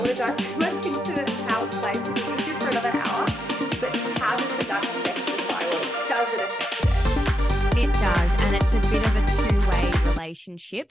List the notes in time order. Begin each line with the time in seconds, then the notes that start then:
Already playing: G3 G4 A#4 D5, riser
0.05 D4 G4, snare, high conga, maracas
0.16 G4, closed hi-hat, maracas
0.27 D4 A#4 D5, closed hi-hat, maracas
0.38 G3 G4, snare, open hi-hat
0.49 G4, closed hi-hat, maracas
0.61 A#3 A#4 D5, snare, closed hi-hat, maracas
0.72 D4 G4, closed hi-hat, maracas
0.83 G4, open hi-hat
0.94 D4 A#4 D5, closed hi-hat, maracas
1.05 G3 G4, closed hi-hat, maracas
1.15 G4, closed hi-hat, high conga, maracas
1.27 A#3 A4 C5, snare, open hi-hat
1.38 D4 G4, closed hi-hat, maracas
1.49 G4 A#4 C5 D5, snare, closed hi-hat, maracas
1.61 D4 G4, closed hi-hat, maracas
1.72 G3 G4, open hi-hat
1.83 A#4 D5, closed hi-hat, maracas
1.94 A#3 G4, closed hi-hat, maracas
2.05 D4 G4, closed hi-hat, maracas
2.16 G4, snare, open hi-hat
2.27 D4 A#4 D5, closed hi-hat, maracas
2.38 G3 G4, snare, closed hi-hat, maracas
2.49 G4, closed hi-hat, maracas
2.61 A#3 A#4 D5, open hi-hat
2.72 D4 G4, snare, closed hi-hat, maracas
2.83 G4, closed hi-hat, maracas
2.94 D4 A#4 D5, closed hi-hat, high conga, maracas
3.05 G3 G4, snare, open hi-hat
3.16 G4, closed hi-hat, maracas
3.27 A#3 F4 C5 D5 F5, kick, snare, closed hi-hat, maracas
3.38 C4 A#4, closed hi-hat, maracas
3.49 D4 A#4 D5, snare, open hi-hat
3.60 C4 A#4, high conga, maracas
3.72 F3 A#4, kick, snare, closed hi-hat, maracas
3.83 D5 F5, closed hi-hat, maracas
3.94 A#3 A#4, snare, open hi-hat
4.05 C4 A#4, closed hi-hat, maracas
4.16 A#3 D5 F5, kick, snare, closed hi-hat, maracas
4.27 C4 A#4, closed hi-hat, maracas
4.38 D4 A#4 D5, snare, open hi-hat
4.49 C4 A#4, closed hi-hat, maracas
4.61 F3 A#4, kick, snare, closed hi-hat, maracas
4.71 D5 F5, closed hi-hat, high conga, maracas
4.83 A#3 A#4, snare, open hi-hat
4.94 C4 A#4, closed hi-hat, maracas
5.05 A#3 D5 F5, kick, snare, closed hi-hat, maracas
5.16 C4 A#4, snare, closed hi-hat, maracas
5.27 D4 A#4 D5, snare, open hi-hat
5.38 C4 A#4, snare, closed hi-hat, maracas
5.48 A#3 D5 F5, kick, snare, closed hi-hat, maracas
5.61 C4 A#4, snare, closed hi-hat, maracas
5.72 D4 A#4 D5, snare, open hi-hat
5.83 C4 A#4, snare, closed hi-hat, maracas
5.94 D5 F5
6.05 A#4
6.16 D5 F5
6.27 A#4
6.38 D5 F5
6.49 A#4
6.60 D5 F5, snare
6.72 A#4, snare
6.83 G3 G4 A#4 D5, kick, closed hi-hat, crash, sub drop
6.94 G4, closed hi-hat
7.05 G1 A#3 A4 C5, open hi-hat
7.16 D4 G4, closed hi-hat, high conga
7.27 G4, kick, clap, closed hi-hat
7.38 D4 A#4 D5, closed hi-hat
7.49 G1 G3 G4, open hi-hat
7.61 G4, closed hi-hat
7.72 A#3 A#4 D5, kick, closed hi-hat
7.83 D4 G4, closed hi-hat, high conga
7.94 G1 G4, open hi-hat
8.05 D4 A#4 D5, closed hi-hat
8.16 G3 G4, kick, clap, closed hi-hat
8.27 G4, clap, closed hi-hat
8.38 G1 A#3 A4 C5, open hi-hat
8.49 D4 G4, closed hi-hat
8.61 G4 A#4 D5, kick, closed hi-hat
8.72 D4 G4, closed hi-hat
8.83 G1 G3 G4, open hi-hat
8.94 A#4 D5, closed hi-hat, high conga
9.05 A#3 G4, kick, clap, closed hi-hat
9.16 D4 G4, closed hi-hat
9.27 G1 G4, open hi-hat
9.38 D4 A#4 D5, closed hi-hat
9.49 G3 G4, kick, closed hi-hat
9.61 G4, clap, closed hi-hat
9.72 G1 A#3 A#4 D5, open hi-hat
9.83 D4 G4, open hi-hat, high conga
9.94 G4, kick, clap, closed hi-hat
10.05 D4 A#4 D5, closed hi-hat, high conga
10.16 G1 G3 G4, open hi-hat, high conga